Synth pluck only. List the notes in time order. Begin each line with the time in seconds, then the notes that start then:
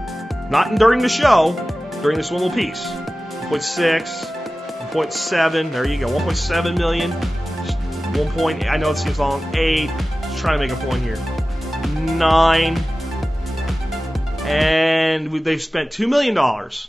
0.08 A5
0.31 F5
0.65 A5
0.88 G5
1.00 F5
1.23 G5
1.34 F5
1.57 F5
1.81 G5
1.92 A5
2.15 F5
2.50 A5
2.73 G5
2.85 F5
3.08 F5
3.42 A5
3.65 G5
3.77 F5
4.00 F5
4.34 A5
4.46 F4
4.81 A5
4.92 F5
5.15 F5
5.84 F5
6.19 A5
6.42 G5
6.54 F5
6.77 G5
6.88 F5
7.00 D5
7.11 G5
7.34 G5
7.58 A5
7.69 F5
8.04 A5
8.27 G5
8.38 F5
8.61 G5
8.73 F5
8.84 D5
8.96 G5
9.19 G5
9.42 A5
9.54 F5
9.88 A5
10.11 G5
10.23 F5
10.46 G5
10.58 F5
10.69 E5
10.80 G5
11.04 G5
11.27 A5
11.38 F5
11.73 A5
11.96 G5
12.07 F5
12.31 G5
12.42 F5
12.54 E5
12.65 G5
12.88 G5
13.11 A5
13.23 F5
13.57 A5
13.81 G5
13.92 F5
14.15 G5
14.27 F5
14.38 D5
14.50 G5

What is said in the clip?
Not during the show, during this one little piece. 1.6, 1.7, there you go, 1.7 million. Just one point, I know it seems long, eight, just trying to make a point here. Nine, and we, they've spent $2 million